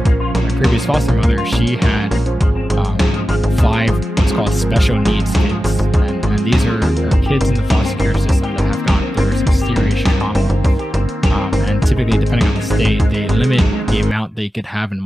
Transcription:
Already playing: F3 C#4
0.05 A#1 G#3 A#3 C#4 F4 A#4, kick, closed hi-hat
0.20 F4
0.35 A#1 A#3 C#4 F4 A#4, snare, closed hi-hat
0.50 closed hi-hat
0.64 A#2 C#4 F4 A#4, kick, snare, closed hi-hat
0.79 A#3, closed hi-hat
0.93 A#1 A#3 C#4 F4 A#4, open hi-hat
1.08 A#1 C#4 F4 A#4, closed hi-hat
1.23 A#2 A#3 C#4 F4 A#4, kick, closed hi-hat
1.38 F4, closed hi-hat
1.52 A#1 A#3 C#4 F4 A#4, closed hi-hat
1.67 closed hi-hat
1.82 A#1 C#4 F4 A#4, kick, snare, closed hi-hat
1.96 A#3
2.11 A#1 A#3 C#4 F4 A#4, open hi-hat
2.26 C#4 F4 C5, closed hi-hat
2.40 G#1 F3 C4 F4 G#4, kick, closed hi-hat
2.55 C4
2.70 G#1 F3 C4 F4 G#4, closed hi-hat
2.85 closed hi-hat
2.99 G#2 C4 F4 G#4, kick, snare, closed hi-hat
3.14 F3, closed hi-hat
3.29 G#1 F3 C4 F4 G#4, open hi-hat
3.44 G#1 C4 F4 G#4, closed hi-hat
3.58 G#2 F3 C4 F4 G#4, kick, closed hi-hat
3.73 C4, closed hi-hat
3.88 G#1 F3 C4 F4 G#4, closed hi-hat
4.02 closed hi-hat
4.17 G#1 C4 F4 G#4, kick, snare, closed hi-hat
4.32 F3
4.46 G#1 F3 C4 F4 G#4, open hi-hat
4.61 C4 F4 A#4, closed hi-hat
4.76 G#1 F3 C4 F4 G#4, kick, closed hi-hat
4.91 C4
5.05 G#1 F3 C4 F4 G#4, snare, closed hi-hat
5.20 closed hi-hat
5.35 G#2 C4 F4 G#4, kick, snare, closed hi-hat
5.49 F3, closed hi-hat
5.64 G#1 F3 C4 F4 G#4, open hi-hat
5.79 G#1 C4 F4 G#4, closed hi-hat
5.94 G#2 F3 C4 F4 G#4, kick, closed hi-hat
6.08 C4, closed hi-hat
6.23 G#1 F3 C4 F4 G#4, closed hi-hat
6.38 closed hi-hat
6.52 G#2 C4 F4 G#4, kick, snare, closed hi-hat
6.67 F3
6.82 D#2 F3 C4 F4 G#4, open hi-hat
6.97 C4 F4 A#4, closed hi-hat
7.11 G1 D#3 A#3 C4 D#4 A#4, kick, closed hi-hat
7.26 G4
7.41 G1 C4 D#4 A#4, closed hi-hat
7.55 closed hi-hat
7.70 G2 C4 D#4 G4 A#4, kick, snare, closed hi-hat
7.85 C4, closed hi-hat
7.99 G1 C4 D#4 A#4, open hi-hat
8.14 G1 C4 D#4 A#4, closed hi-hat
8.29 G2 C4 D#4 A#4, kick, closed hi-hat
8.43 G4, closed hi-hat
8.58 G1 C4 D#4 A#4, closed hi-hat
8.73 closed hi-hat
8.87 G1 C4 D#4 G4 A#4, kick, snare, closed hi-hat
9.02 C4
9.17 G1 C4 D#4 A#4, open hi-hat
9.32 C4 D#4 C5, closed hi-hat
9.47 G1 C4 D#4 A#4, kick, closed hi-hat
9.61 G4
9.76 G1 C4 D#4 A#4, snare, closed hi-hat
9.91 closed hi-hat
10.05 G2 C4 D#4 G4 A#4, kick, snare, closed hi-hat
10.20 C4, closed hi-hat
10.35 G1 C4 D#4 A#4, open hi-hat
10.50 G1 C4 D#4 A#4, closed hi-hat
10.64 G2 C4 D#4 A#4, kick, closed hi-hat
10.79 G4, closed hi-hat
10.94 G1 C4 D#4 A#4, closed hi-hat
11.09 closed hi-hat
11.23 G1 C4 D#4 G4 A#4, kick, snare, closed hi-hat
11.38 C4
11.52 G1 C4 D#4 A#4, open hi-hat
11.67 C4 D#4 C5, closed hi-hat
11.82 G#1 D#3 G#3 C4 D#4 G#4, kick, closed hi-hat
11.97 D#4
12.11 G#1 G#3 C4 D#4 G#4, closed hi-hat
12.26 closed hi-hat
12.41 G#2 C4 D#4 G#4, kick, snare, closed hi-hat
12.56 G#3, closed hi-hat
12.70 G#1 G#3 C4 D#4 G#4, open hi-hat
12.85 G#1 C4 D#4 G#4, closed hi-hat
13.00 G#2 G#3 C4 D#4 G#4, kick, closed hi-hat
13.14 D#4, closed hi-hat
13.29 G#1 G#3 C4 D#4 G#4, closed hi-hat
13.44 closed hi-hat
13.58 G#1 C4 D#4 G#4, kick, snare, closed hi-hat
13.73 G#3
13.88 G#1 G#3 C4 D#4 G#4, open hi-hat
14.03 C4 D#4 A#4, closed hi-hat

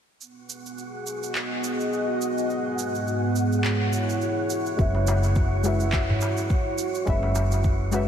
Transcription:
0.20 B3 F#4 F#5, shaker
0.45 G#4
0.49 shaker
0.65 F#4, shaker
0.78 shaker
1.07 shaker
1.15 D#5
1.23 shaker
1.35 clap, shaker
1.64 shaker
1.80 shaker
1.93 shaker
2.21 shaker
2.38 shaker
2.49 G#2, shaker
2.79 shaker
2.95 shaker
3.07 shaker
3.36 shaker
3.52 E4 C#5, shaker
3.64 clap, shaker
3.93 shaker
4.09 shaker
4.22 shaker
4.50 shaker
4.66 shaker
4.77 F#1 G#3 C#4 F#4 B4, kick, shaker
4.81 E5
4.95 darbuka ka
5.07 darbuka tek, shaker
5.23 darbuka ka, shaker
5.33 F#4, kick, shaker
5.63 G#3 C#4 F#4 B4, darbuka ka, shaker
5.67 E5
5.80 shaker
5.92 kick, clap, shaker
6.10 darbuka dum
6.21 darbuka ka, darbuka tek, shaker
6.37 shaker
6.50 kick, shaker
6.78 shaker
6.95 shaker
7.05 F#1 G#3 C#4 F#4 B4 E5, kick, shaker
7.23 darbuka ka
7.35 darbuka tek, shaker
7.52 darbuka ka, shaker
7.64 kick, shaker
7.91 G#3 C#4 F#4 B4, darbuka ka, darbuka tek, shaker
7.95 E5

